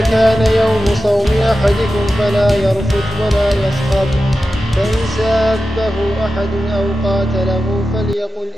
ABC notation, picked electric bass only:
X:1
M:4/4
L:1/16
Q:1/4=147
K:Clyd
V:1 name="Picked electric bass" clef=bass
D,,,3 D,,, G,,,4 D,,, z3 C,,4 | D,,,4 A,,,3 D,,, C,, D,,, z D,,, ^G,,,4 | C,,2 A,,, C,, C,,2 C,,4 =F,,,2 D,,,2 A,,,2 | D,,,16- |
D,,,16 |]